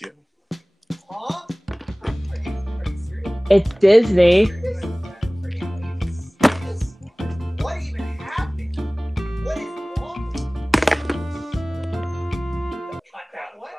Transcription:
0.51 snare
0.90 snare
1.29 snare
1.49 snare
1.68 floor tom
1.88 floor tom
2.07 sub bass D2, clean electric guitar D3, kick, crash, low conga
2.27 tonewheel organ D2 A2, closed hi-hat
2.46 sub bass C2, clean electric guitar C3 A3 F4 A4 D5, tonewheel organ A3 D4 F4, closed hi-hat
2.66 clean electric guitar A3 F4 A4 D5
2.86 sub bass D2, clean electric guitar D3, kick, cross-stick, closed hi-hat, high conga
3.06 tonewheel organ D2 A2, closed hi-hat
3.25 sub bass C2, clean electric guitar C3 A3 F4 A4 D5, tonewheel organ A3 D4 F4, closed hi-hat
3.45 clean electric guitar A3 F4 A4 D5, closed hi-hat
3.65 kick, closed hi-hat, low conga
3.85 tonewheel organ D2 A2
4.04 sub bass D2, clean electric guitar D3 A3 F4 A4 D5, tonewheel organ A3 D4 F4, closed hi-hat, low conga
4.24 tonewheel organ D2 A2, clean electric guitar A3 F4 A4 D5, closed hi-hat
4.44 sub bass E2, clean electric guitar E3, kick, cross-stick, closed hi-hat
4.64 tonewheel organ D2 A2, closed hi-hat
4.83 sub bass E2, clean electric guitar E3 A3 F4 A4 D5, tonewheel organ A3 D4 F4, open hi-hat
5.03 tonewheel organ D2 A2, clean electric guitar A3 F4 A4 D5
5.23 sub bass F2, clean electric guitar F3, kick, closed hi-hat, low conga
5.43 tonewheel organ F2 C3, closed hi-hat
5.61 sub bass F2, clean electric guitar F3 C4 F4 A4 C5, tonewheel organ A3 C4 F4, closed hi-hat
5.82 tonewheel organ F2 C3, clean electric guitar C4 F4 A4 C5
6.02 sub bass E2, clean electric guitar E3, kick, cross-stick, closed hi-hat, high conga
6.21 tonewheel organ F2 C3, closed hi-hat
6.40 sub bass F2, clean electric guitar F3 C4 F4 A4 C5, tonewheel organ A3 C4 F4, closed hi-hat
6.60 tonewheel organ F2 C3, clean electric guitar C4 F4 A4 C5, closed hi-hat
6.80 kick, closed hi-hat, low conga
7.00 tonewheel organ F2 C3
7.19 sub bass E2, clean electric guitar E3 C4 F4 A4 C5, tonewheel organ A3 C4 F4, closed hi-hat, low conga
7.40 tonewheel organ F2 C3, clean electric guitar C4 F4 A4 C5, closed hi-hat
7.59 sub bass D2, clean electric guitar D3, kick, cross-stick, closed hi-hat
7.79 tonewheel organ F2 C3, closed hi-hat
7.98 tonewheel organ A3 C4 F4, clean electric guitar C4 F4 A4 C5, open hi-hat
8.19 tonewheel organ F2 C3, clean electric guitar C4 F4 A4 C5
8.38 sub bass D2, clean electric guitar D3, kick, closed hi-hat, low conga
8.58 tonewheel organ D2 A2, closed hi-hat
8.77 tonewheel organ A3 D4 F4, clean electric guitar D4 F4 A4 D5, closed hi-hat, low conga
8.97 clean electric guitar D4 F4 A4 D5
9.17 sub bass A1, clean electric guitar A2, tenor saxophone G4, kick, cross-stick, closed hi-hat, high conga
9.37 tonewheel organ D2 A2, closed hi-hat, high conga
9.56 tonewheel organ A3 D4 F4, clean electric guitar D4 F4 A4 D5, tenor saxophone F4, closed hi-hat
9.77 clean electric guitar D4 F4 A4 D5, closed hi-hat
9.96 kick, closed hi-hat, low conga
10.16 sub bass A#1, tonewheel organ D2 A2, clean electric guitar A#2
10.34 sub bass C2, clean electric guitar C3 D4 F4 A4 D5, tonewheel organ A3 D4 F4, closed hi-hat, low conga
10.55 tonewheel organ D2 A2, clean electric guitar D4 F4 A4 D5, closed hi-hat
10.75 sub bass D2, clean electric guitar D3, tenor saxophone D4, kick, cross-stick, closed hi-hat
10.94 tonewheel organ D2 A2, closed hi-hat
11.14 sub bass E2, clean electric guitar E3 D4 F4 A4 D5, tonewheel organ A3 D4 F4, open hi-hat
11.34 tonewheel organ D2 A2, clean electric guitar D4 F4 A4 D5
11.54 sub bass F2, clean electric guitar F3, tenor saxophone E4, kick, closed hi-hat, low conga
11.74 tonewheel organ F2 C3, closed hi-hat
11.93 tonewheel organ A3 C4 F4, clean electric guitar F4 A4 C5 F5, tenor saxophone F4, closed hi-hat, low conga
12.13 tonewheel organ F2 C3, clean electric guitar F4 A4 C5 F5
12.33 sub bass C2, clean electric guitar C3, kick, cross-stick, closed hi-hat, high conga
12.52 tonewheel organ F2 C3, closed hi-hat, high conga
12.72 tonewheel organ A3 C4 F4, clean electric guitar F4 A4 C5 F5, closed hi-hat
12.92 tonewheel organ F2 C3, clean electric guitar F4 A4 C5 F5, closed hi-hat

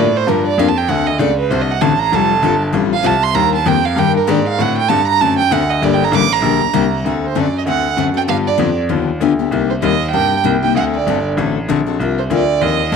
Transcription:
Already playing: grand piano A2
0.00 violin D5
0.17 violin C5
0.27 grand piano G2, steel-string acoustic guitar D3 F3 A#3 D4 G4, violin A#4
0.47 violin D5
0.58 grand piano F2, steel-string acoustic guitar D3 F3 A#3 D4 G4, violin F5
0.69 violin A5
0.78 violin G5
0.88 grand piano D2, steel-string acoustic guitar D3 A3 C4 F#4 A4, violin F#5
1.07 violin D#5
1.19 grand piano C#2, steel-string acoustic guitar D3 A3 C4 F#4 A4, violin D5
1.39 violin B4
1.50 grand piano C2, steel-string acoustic guitar D3 A3 C4 F#4 A4, violin C5
1.62 violin D#5
1.72 violin F#5
1.81 grand piano A1, steel-string acoustic guitar D3 A3 C4 F#4 A4, violin A5
1.99 violin A#5
2.12 grand piano F1, steel-string acoustic guitar F3 G3 C4 F4 A4, violin A5
2.42 grand piano G1, steel-string acoustic guitar F3 G3 C4 F4 A4
2.72 grand piano A1, steel-string acoustic guitar F3 G3 C4 F4 A4
2.94 violin F5
3.03 grand piano C2, steel-string acoustic guitar F3 G3 C4 F4 A4, violin A5
3.23 violin C6
3.34 grand piano D#2, steel-string acoustic guitar D#3 G3 A#3 D4 G4, violin A#5
3.55 violin A5
3.66 grand piano F2, steel-string acoustic guitar D#3 G3 A#3 D4 G4, violin G5
3.85 violin F5
3.96 grand piano G2, steel-string acoustic guitar D#3 G3 A#3 D4 G4, violin G5
4.17 violin A#4
4.27 grand piano G#2, steel-string acoustic guitar D#3 G3 A#3 D4 G4, violin D5
4.48 violin F5
4.58 grand piano A2, steel-string acoustic guitar D3 A3 C4 F#4 A4, violin F#5
4.78 violin G5
4.89 grand piano G2, steel-string acoustic guitar D3 A3 C4 F#4 A4, violin A5
5.08 violin A#5
5.21 grand piano F#2, steel-string acoustic guitar D3 A3 C4 F#4 A4, violin A5
5.39 violin G5
5.51 grand piano D2, steel-string acoustic guitar D3 A3 C4 F#4 A4, violin F#5
5.70 violin D#5
5.82 grand piano G1, steel-string acoustic guitar D3 G3 A#3 D4 G4, violin D5
5.94 violin G5
6.05 violin A#5
6.12 grand piano A1, steel-string acoustic guitar D3 G3 A#3 D4 G4, violin D6
6.33 violin A#5
6.42 grand piano A#1, steel-string acoustic guitar D3 G3 A#3 D4 G4
6.61 grand piano A#1
6.73 grand piano C2, steel-string acoustic guitar D3 G3 A#3 D4 G4
7.05 grand piano D2, steel-string acoustic guitar D3 A3 C4 F#4 A4
7.27 violin C5
7.35 grand piano F#2, steel-string acoustic guitar D3 A3 C4 F#4 A4
7.39 violin D5
7.58 violin D#5
7.66 grand piano D2, steel-string acoustic guitar D3 A3 C4 F#4 A4, violin F#5
7.97 grand piano F#2, steel-string acoustic guitar D3 A3 C4 F#4 A4
8.14 steel-string acoustic guitar C4 F#4 A4, violin G5
8.28 grand piano G2, steel-string acoustic guitar D3 F3 B3 D4 G4, violin F5
8.47 violin D5
8.58 grand piano F2, steel-string acoustic guitar D3 F3 B3 D4 G4
8.89 grand piano D#2, steel-string acoustic guitar D3 F3 B3 D4 G4
9.20 grand piano D2, steel-string acoustic guitar D3 F3 B3 D4 G4
9.39 steel-string acoustic guitar B3 D4 G4
9.51 grand piano C2, steel-string acoustic guitar C3 G3 A#3 D#4 G4
9.70 violin C5
9.82 grand piano D#2, steel-string acoustic guitar C3 G3 A#3 D#4 G4, violin D#5
10.12 grand piano G2, steel-string acoustic guitar C3 G3 A#3 D#4 G4, violin G5
10.44 grand piano C2, steel-string acoustic guitar C3 G3 A#3 D#4 G4
10.62 steel-string acoustic guitar A#3 D#4 G4, violin G5
10.75 grand piano D2, steel-string acoustic guitar D3 A3 C4 F#4 A4, violin F#5
10.95 violin D5
11.06 grand piano G1, steel-string acoustic guitar D3 A3 C4 F#4 A4
11.37 grand piano A1, steel-string acoustic guitar D3 A3 C4 F#4 A4
11.69 grand piano A#1, steel-string acoustic guitar D3 A3 C4 F#4 A4
11.86 steel-string acoustic guitar C4 F#4 A4
11.99 grand piano C2, steel-string acoustic guitar F3 C4 F4 A#4
12.18 violin C5
12.30 grand piano D2, steel-string acoustic guitar F3 C4 F4 A#4, violin D5
12.61 grand piano D#2, steel-string acoustic guitar F3 C4 F4 A#4, violin D#5
12.92 grand piano F2, steel-string acoustic guitar F3

